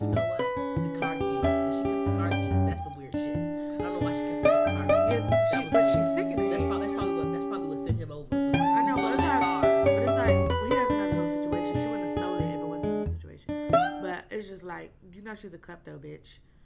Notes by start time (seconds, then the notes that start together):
Already playing: G#2 D4 G#4
0.13 A2 E5
0.39 B4
0.57 C#4
0.77 E3
1.02 G5
1.21 G4
1.43 E2 C#4 E5
1.85 G4
2.06 G2
2.31 G5
2.51 F#2
2.71 E2
3.14 D4
3.35 E3
3.80 G#4
4.01 B2 D4
4.43 G#4 E5
4.66 F#2 G5
4.89 E5
5.08 G#2 G5
5.28 A2 E5
5.53 G5
5.72 C#4 E5
5.94 E3
6.38 G4
6.59 E2 C#4
7.01 G4
7.23 E3
7.89 A2
8.32 C#4
8.53 E3 A5
8.96 G4 F#5
9.18 E2 C#4 A5
9.41 F#5
9.63 G4 E5
9.83 G2 C#5
10.07 E5
10.25 F#2 C#5
10.46 E2 B4
10.71 B4
10.90 D4
11.12 E3
11.53 G#4
11.74 B2 D4
12.17 G#4
12.40 E3
12.83 G#3
13.06 E2
13.49 D4
13.70 E3 G5